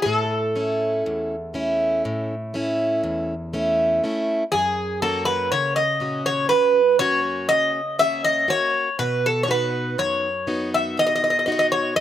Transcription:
0.02 steel-string acoustic guitar A2, bouzouki A4
0.56 steel-string acoustic guitar A3 C#4 E4
1.06 steel-string acoustic guitar E2
1.54 steel-string acoustic guitar A3 C#4 E4
2.05 steel-string acoustic guitar A2
2.54 steel-string acoustic guitar A3 C#4 E4
3.04 steel-string acoustic guitar E2
3.54 steel-string acoustic guitar A3 C#4 E4
4.04 steel-string acoustic guitar A3 C#4 E4
4.52 steel-string acoustic guitar F#2, bouzouki G#4
5.02 steel-string acoustic guitar A#3 C#4 F#4, bouzouki A4
5.25 bouzouki B4
5.52 steel-string acoustic guitar C#3, bouzouki C#5
5.76 bouzouki D#5
6.00 steel-string acoustic guitar A#2 C#4 F#4
6.26 bouzouki C#5
6.49 steel-string acoustic guitar F#2, bouzouki B4
6.99 steel-string acoustic guitar A#3 C#4 F#4, bouzouki C#5
7.49 steel-string acoustic guitar C#3, bouzouki D#5
7.99 steel-string acoustic guitar A#3 C#4 F#4, bouzouki E5
8.24 bouzouki D#5
8.48 steel-string acoustic guitar A#3 C#4 F#4, bouzouki C#5
8.99 steel-string acoustic guitar B2, bouzouki B4
9.26 bouzouki A4
9.43 bouzouki C#5
9.48 steel-string acoustic guitar B3 D#4 F#4, bouzouki B4
9.98 steel-string acoustic guitar F#2, bouzouki C#5
10.47 steel-string acoustic guitar B3 D#4 F#4
10.74 bouzouki E5
10.97 steel-string acoustic guitar B2, bouzouki D#5
11.07 bouzouki D#5
11.16 bouzouki D#5
11.24 bouzouki D#5
11.30 bouzouki D#5
11.39 bouzouki D#5
11.46 steel-string acoustic guitar B3 D#4 F#4, bouzouki D#5
11.52 bouzouki D#5
11.59 bouzouki D#5
11.72 bouzouki C#5
11.96 steel-string acoustic guitar F#2, bouzouki D#5

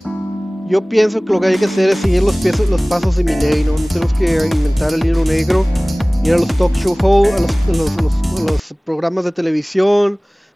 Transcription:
0.05 tine electric piano G3 B3 D4 E4
1.29 tine electric piano G3 B3 D4 A4
1.54 snare
1.67 snare
1.92 snare
2.03 fingered electric bass F2, tine electric piano A3 C4 D4 F4, kick, crash, tambourine
2.17 closed hi-hat, tambourine
2.29 fingered electric bass F2, open hi-hat
2.41 fingered electric bass A2, closed hi-hat, tambourine
2.53 kick, snare, tambourine
2.66 closed hi-hat, tambourine
2.78 fingered electric bass D2, open hi-hat
2.91 closed hi-hat, tambourine
3.03 fingered electric bass F2, kick, tambourine
3.16 tambourine
3.27 tine electric piano A3 C4 D4 F4, open hi-hat
3.40 fingered electric bass C2, closed hi-hat, tambourine
3.52 kick, snare
3.65 fingered electric bass D2, tambourine
3.77 open hi-hat
3.90 fingered electric bass F2, closed hi-hat, tambourine
4.01 fingered electric bass D2, tine electric piano F3 B3 D4 E4, kick, tambourine
4.15 closed hi-hat, tambourine
4.27 fingered electric bass D2, open hi-hat
4.40 fingered electric bass G2, closed hi-hat, tambourine
4.51 kick, snare, tambourine
4.65 closed hi-hat, tambourine
4.77 fingered electric bass B1, open hi-hat
4.89 closed hi-hat, tambourine
5.01 fingered electric bass A1, kick, tambourine
5.14 snare, tambourine
5.26 fingered electric bass D2, open hi-hat
5.39 closed hi-hat, tambourine
5.50 tine electric piano F3 B3 D4 G4, kick, snare, tambourine
5.63 tine electric piano F3 B3 D4 E4, tambourine
5.75 fingered electric bass D2, open hi-hat
5.88 closed hi-hat, tambourine
5.99 fingered electric bass E2, tine electric piano G3 B3 C4 E4, kick, tambourine
6.13 closed hi-hat, tambourine
6.25 fingered electric bass E2, open hi-hat
6.38 fingered electric bass A2, closed hi-hat, tambourine
6.49 kick, snare
6.63 closed hi-hat, tambourine
6.75 fingered electric bass D2, open hi-hat
6.87 closed hi-hat, tambourine
6.99 fingered electric bass E2, kick, tambourine
7.12 tambourine
7.24 tine electric piano G3 B3 C4 E4, open hi-hat
7.37 fingered electric bass B1, closed hi-hat, tambourine
7.49 kick, snare, tambourine
7.62 fingered electric bass E2, tambourine
7.74 open hi-hat
7.87 fingered electric bass G2, closed hi-hat, tambourine
7.98 fingered electric bass E2, tine electric piano G3 B3 D4 E4, kick, tambourine
8.12 closed hi-hat, tambourine
8.24 fingered electric bass E2, open hi-hat
8.36 fingered electric bass A2, closed hi-hat, tambourine
8.48 kick, snare, tambourine

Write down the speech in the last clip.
yo pienso que lo que hay que hacer es seguir los, pasos de mi ley, ¿no? No tenemos que inventar el libro negro ir a los talk show a los, los, programas de televisión,